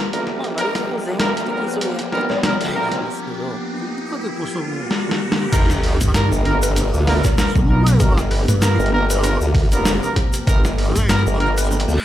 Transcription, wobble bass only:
0, 0, Header, 1, 2, 480
1, 0, Start_track
1, 0, Tempo, 618557
1, 449, Time_signature, 4, 2, 24, 8
1, 9311, End_track
2, 0, Start_track
2, 0, Title_t, "Wobble bass"
2, 0, Program_c, 0, 39
2, 104, Note_on_c, 0, 38, 96
2, 322, Note_off_c, 0, 38, 0
2, 345, Note_on_c, 0, 31, 99
2, 432, Note_off_c, 0, 31, 0
2, 451, Note_on_c, 0, 31, 98
2, 803, Note_off_c, 0, 31, 0
2, 825, Note_on_c, 0, 38, 91
2, 1153, Note_off_c, 0, 38, 0
2, 1171, Note_on_c, 0, 29, 98
2, 1633, Note_off_c, 0, 29, 0
2, 1649, Note_on_c, 0, 35, 93
2, 1762, Note_off_c, 0, 35, 0
2, 1785, Note_on_c, 0, 35, 93
2, 2003, Note_off_c, 0, 35, 0
2, 2024, Note_on_c, 0, 38, 97
2, 2242, Note_off_c, 0, 38, 0
2, 2264, Note_on_c, 0, 35, 96
2, 2369, Note_off_c, 0, 35, 0
2, 4289, Note_on_c, 0, 31, 99
2, 4642, Note_off_c, 0, 31, 0
2, 4905, Note_on_c, 0, 31, 98
2, 5363, Note_off_c, 0, 31, 0
2, 5385, Note_on_c, 0, 38, 98
2, 5603, Note_off_c, 0, 38, 0
2, 6209, Note_on_c, 0, 31, 103
2, 6562, Note_off_c, 0, 31, 0
2, 6823, Note_on_c, 0, 31, 106
2, 7281, Note_off_c, 0, 31, 0
2, 7301, Note_on_c, 0, 38, 99
2, 7521, Note_off_c, 0, 38, 0
2, 7543, Note_on_c, 0, 29, 100
2, 7762, Note_off_c, 0, 29, 0
2, 8127, Note_on_c, 0, 31, 105
2, 8481, Note_off_c, 0, 31, 0
2, 8744, Note_on_c, 0, 31, 105
2, 9202, Note_off_c, 0, 31, 0
2, 9220, Note_on_c, 0, 38, 100
2, 9311, Note_off_c, 0, 38, 0
2, 9311, End_track
0, 0, End_of_file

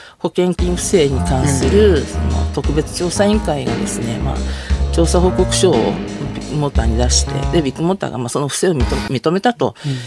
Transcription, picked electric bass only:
0, 0, Header, 1, 2, 480
1, 0, Start_track
1, 0, Key_signature, -4, "major"
1, 0, Tempo, 684932
1, 416, Time_signature, 6, 3, 24, 8
1, 6363, End_track
2, 0, Start_track
2, 0, Title_t, "Picked electric bass"
2, 0, Program_c, 0, 34
2, 414, Note_on_c, 0, 32, 77
2, 776, Note_on_c, 0, 41, 71
2, 787, Note_off_c, 0, 32, 0
2, 1087, Note_off_c, 0, 41, 0
2, 1137, Note_on_c, 0, 39, 77
2, 1344, Note_off_c, 0, 39, 0
2, 1494, Note_on_c, 0, 39, 70
2, 1702, Note_off_c, 0, 39, 0
2, 1854, Note_on_c, 0, 32, 83
2, 2166, Note_off_c, 0, 32, 0
2, 2214, Note_on_c, 0, 44, 74
2, 2422, Note_off_c, 0, 44, 0
2, 2584, Note_on_c, 0, 32, 78
2, 2891, Note_off_c, 0, 32, 0
2, 2941, Note_on_c, 0, 36, 68
2, 3147, Note_off_c, 0, 36, 0
2, 3292, Note_on_c, 0, 37, 78
2, 3659, Note_on_c, 0, 46, 83
2, 3669, Note_off_c, 0, 37, 0
2, 3968, Note_off_c, 0, 46, 0
2, 4015, Note_on_c, 0, 32, 80
2, 4223, Note_off_c, 0, 32, 0
2, 4380, Note_on_c, 0, 32, 72
2, 4585, Note_off_c, 0, 32, 0
2, 4731, Note_on_c, 0, 37, 82
2, 5044, Note_off_c, 0, 37, 0
2, 5095, Note_on_c, 0, 49, 82
2, 5303, Note_off_c, 0, 49, 0
2, 6171, Note_on_c, 0, 44, 82
2, 6363, Note_off_c, 0, 44, 0
2, 6363, End_track
0, 0, End_of_file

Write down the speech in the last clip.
保険金不正に関する、その、特別調査委員会がですね、まあ、調査報告書をビッグモーターに出して、で、ビッグモーターが、まあ、その不正を認めたと。